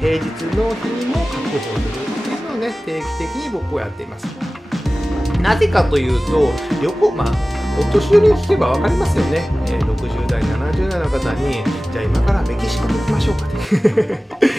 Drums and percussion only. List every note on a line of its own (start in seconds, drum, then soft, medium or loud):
0.22 snare medium
0.39 closed hi-hat medium
0.53 kick loud
0.53 snare medium
0.70 closed hi-hat soft
0.84 snare medium
1.01 closed hi-hat medium
1.15 kick loud
1.15 snare medium
1.32 closed hi-hat medium
1.45 snare medium
1.63 closed hi-hat medium
1.76 kick loud
1.76 snare medium
1.94 closed hi-hat medium
2.07 snare medium
2.16 snare medium
2.25 snare medium
2.25 closed hi-hat medium
2.31 snare soft
4.24 snare medium
4.41 snare medium
4.72 snare medium
4.85 kick loud
4.85 crash loud
5.03 closed hi-hat soft
5.17 cross-stick soft
5.25 closed hi-hat medium
5.34 kick loud
5.47 snare loud
5.78 kick loud
5.96 closed hi-hat medium
6.09 kick medium
6.27 closed hi-hat medium
6.58 closed hi-hat medium
6.71 snare loud
6.89 closed hi-hat medium
7.26 closed hi-hat medium
7.33 kick loud
7.51 closed hi-hat soft
7.64 cross-stick soft
7.81 closed hi-hat medium
7.95 snare loud
8.26 kick medium
8.43 closed hi-hat medium
8.74 closed hi-hat medium
8.88 kick loud
9.05 closed hi-hat medium
9.18 snare loud
9.36 closed hi-hat medium
9.67 closed hi-hat medium
9.81 kick loud
9.98 closed hi-hat soft
10.11 cross-stick soft
10.29 kick loud
10.29 closed hi-hat medium
10.42 snare loud
10.73 kick loud
10.91 closed hi-hat medium
11.04 kick medium
11.22 closed hi-hat medium
11.53 closed hi-hat medium
11.66 snare loud
11.84 closed hi-hat medium
12.15 closed hi-hat medium
12.28 kick loud
12.46 closed hi-hat soft
12.59 cross-stick soft
12.77 closed hi-hat medium
12.90 snare loud
13.08 closed hi-hat soft
13.21 kick medium
13.39 closed hi-hat medium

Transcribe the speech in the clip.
日の日にも確保するっていうのをね定期的に僕はやっています。なぜかというと旅行まあ お年寄りに聞けば分かりますよね、えー、60代70代の方にじゃあ今からメキシコに行きましょうか。って